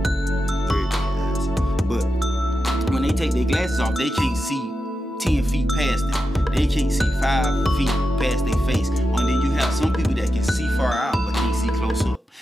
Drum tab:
HH |x-x-x---x---x-x-|x-x-x---x---x-x-|x-xxx-o---------|x-x-x---x---x-x-|
CP |--------x-------|--------x-------|----------------|--------x-------|
SD |----------------|----------------|----------------|-----------r----|
BD |o-----o-------o-|o---------o-o---|o-----o---------|o---------o-o---|

HH |x-x-x---x---x-x-|x-x-x---x---x-x-|----------------|
CP |--------x-------|--------x-------|--------x-------|
SD |-----------r----|-----------r----|-----------r-r--|
BD |o-----o-------o-|o---------o-o---|o-----o-------o-|